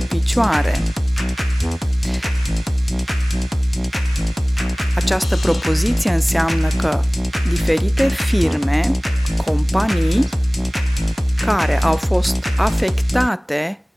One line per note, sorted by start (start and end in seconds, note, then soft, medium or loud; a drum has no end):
0.01 closed hi-hat soft
0.11 kick loud
0.11 closed hi-hat medium
0.11 ride medium
0.22 closed hi-hat medium
0.33 0.48 B1 medium
0.33 open hi-hat loud
0.44 closed hi-hat medium
0.54 kick loud
0.54 clap loud
0.54 closed hi-hat medium
0.54 ride medium
0.65 closed hi-hat medium
0.75 0.90 A1 loud
0.75 open hi-hat loud
0.86 closed hi-hat medium
0.96 kick loud
0.96 closed hi-hat medium
0.96 ride medium
1.08 closed hi-hat soft
1.18 1.33 B1 loud
1.18 clap medium
1.18 open hi-hat loud
1.29 closed hi-hat medium
1.39 kick loud
1.39 clap loud
1.39 closed hi-hat medium
1.39 ride medium
1.50 closed hi-hat medium
1.60 1.75 E2 loud
1.60 open hi-hat loud
1.71 closed hi-hat medium
1.82 kick loud
1.82 closed hi-hat loud
1.82 ride medium
1.93 closed hi-hat soft
2.03 2.18 B1 loud
2.03 open hi-hat loud
2.14 closed hi-hat medium
2.24 kick loud
2.24 clap loud
2.24 closed hi-hat medium
2.24 ride medium
2.35 closed hi-hat medium
2.45 2.60 A1 loud
2.45 open hi-hat loud
2.57 closed hi-hat medium
2.67 kick loud
2.67 closed hi-hat medium
2.67 ride medium
2.78 closed hi-hat medium
2.88 3.03 B1 loud
2.88 open hi-hat loud
2.99 closed hi-hat medium
3.09 kick loud
3.09 clap loud
3.09 closed hi-hat medium
3.09 ride medium
3.20 closed hi-hat medium
3.31 3.46 B1 medium
3.31 open hi-hat loud
3.42 closed hi-hat medium
3.52 kick loud
3.52 closed hi-hat loud
3.52 ride medium
3.63 closed hi-hat medium
3.73 3.88 B1 medium
3.73 open hi-hat loud
3.84 closed hi-hat medium
3.94 kick loud
3.94 clap loud
3.94 closed hi-hat loud
3.94 ride medium
4.06 closed hi-hat medium
4.16 4.31 A1 loud
4.16 open hi-hat loud
4.27 closed hi-hat medium
4.37 kick loud
4.37 closed hi-hat loud
4.37 ride medium
4.48 closed hi-hat medium
4.58 4.73 B1 loud
4.58 clap medium
4.58 open hi-hat loud
4.69 closed hi-hat medium
4.80 kick loud
4.80 clap loud
4.80 closed hi-hat medium
4.80 ride medium
4.91 closed hi-hat medium
5.01 5.16 B1 medium
5.01 open hi-hat loud
5.12 open hi-hat medium
5.22 kick loud
5.22 closed hi-hat loud
5.22 crash medium
5.22 ride medium
5.33 closed hi-hat medium
5.43 5.58 B1 loud
5.43 open hi-hat loud
5.54 closed hi-hat medium
5.65 kick loud
5.65 clap loud
5.65 closed hi-hat loud
5.65 ride medium
5.76 closed hi-hat medium
5.86 6.01 A1 loud
5.86 open hi-hat loud
5.97 closed hi-hat medium
6.07 kick loud
6.07 closed hi-hat loud
6.07 ride medium
6.18 closed hi-hat medium
6.28 6.43 B1 loud
6.28 open hi-hat loud
6.40 closed hi-hat medium
6.50 kick loud
6.50 clap loud
6.50 closed hi-hat loud
6.50 ride medium
6.61 closed hi-hat medium
6.71 6.86 B1 medium
6.71 open hi-hat loud
6.82 closed hi-hat medium
6.92 kick loud
6.92 closed hi-hat loud
6.92 ride medium
7.03 closed hi-hat medium
7.14 7.29 B1 medium
7.14 open hi-hat loud
7.25 closed hi-hat medium
7.35 kick loud
7.35 clap loud
7.35 closed hi-hat loud
7.35 ride medium
7.46 closed hi-hat medium
7.56 7.71 A1 loud
7.56 open hi-hat loud
7.67 closed hi-hat medium
7.77 kick loud
7.77 closed hi-hat loud
7.77 ride medium
7.88 closed hi-hat medium
7.99 8.14 B1 loud
7.99 clap medium
7.99 open hi-hat loud
8.10 closed hi-hat medium
8.20 kick loud
8.20 clap loud
8.20 closed hi-hat loud
8.20 ride medium
8.31 closed hi-hat medium
8.41 8.56 E2 loud
8.41 open hi-hat loud
8.52 closed hi-hat medium
8.62 kick loud
8.62 closed hi-hat loud
8.62 ride medium
8.74 closed hi-hat medium
8.84 8.99 B1 loud
8.84 open hi-hat loud
8.95 closed hi-hat medium
9.05 kick loud
9.05 clap loud
9.05 closed hi-hat loud
9.05 ride medium
9.16 closed hi-hat medium
9.26 9.41 A1 loud
9.26 open hi-hat loud
9.37 closed hi-hat medium
9.48 kick loud
9.48 closed hi-hat loud
9.48 ride medium
9.59 closed hi-hat medium
9.69 9.84 B1 loud
9.69 open hi-hat loud
9.80 closed hi-hat medium
9.90 kick loud
9.90 clap loud
9.90 closed hi-hat loud
9.90 ride medium
10.01 closed hi-hat medium
10.11 10.26 B1 medium
10.11 open hi-hat loud
10.22 closed hi-hat medium
10.33 kick loud
10.33 closed hi-hat medium
10.33 ride medium
10.44 closed hi-hat medium
10.54 10.69 B1 medium
10.54 open hi-hat loud
10.65 closed hi-hat medium
10.75 kick loud
10.75 clap loud
10.75 closed hi-hat loud
10.75 ride medium
10.86 closed hi-hat medium
10.97 11.12 A1 loud
10.97 open hi-hat loud
11.08 closed hi-hat medium
11.18 kick loud
11.18 closed hi-hat loud
11.18 ride medium
11.29 closed hi-hat medium
11.39 11.54 B1 loud
11.39 clap medium
11.39 open hi-hat loud
11.50 closed hi-hat medium
11.60 kick loud
11.60 clap loud
11.60 closed hi-hat medium
11.60 ride medium
11.71 closed hi-hat medium
11.82 11.97 B1 loud
11.82 open hi-hat loud
11.93 closed hi-hat medium
12.03 kick loud
12.03 closed hi-hat medium
12.03 ride medium
12.14 closed hi-hat medium
12.24 12.39 B1 loud
12.24 open hi-hat loud
12.35 closed hi-hat medium
12.45 kick loud
12.45 clap loud
12.45 closed hi-hat medium
12.45 ride medium
12.57 closed hi-hat medium
12.67 12.82 A1 loud
12.67 open hi-hat loud
12.78 closed hi-hat medium
12.88 kick loud
12.88 closed hi-hat medium
12.88 ride medium
12.99 closed hi-hat medium
13.09 13.24 B1 loud
13.09 open hi-hat loud
13.20 closed hi-hat medium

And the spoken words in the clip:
picioare. Această propoziție înseamnă că diferite firme, companii care au fost afectate